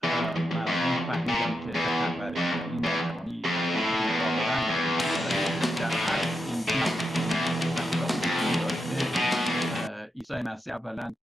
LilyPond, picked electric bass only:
\new Staff \with { instrumentName = "Picked electric bass" } { \clef bass \time 4/4 \key e \phrygian \tempo 4 = 97 r1 | r1 | e,,16 e,,16 g,,16 e,,16 e,,16 e,,16 a,,16 g,,16 e,,8 r16 a,,16 e,,16 e,,16 e,,16 e,,16 | e,,16 e,,16 e,,16 e,,8 f,,8 e,,16 e,,8 e,,16 b,,8 e,,16 e,,16 r16 | }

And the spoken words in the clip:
مردم فهمیدن که چه خبره و این ناتوانی و اینا که ظاهرا اینجوری بود ولی در اصل اینجوری نبود. یعنی رستاخیز نشون داد که عیسی مسیح اولا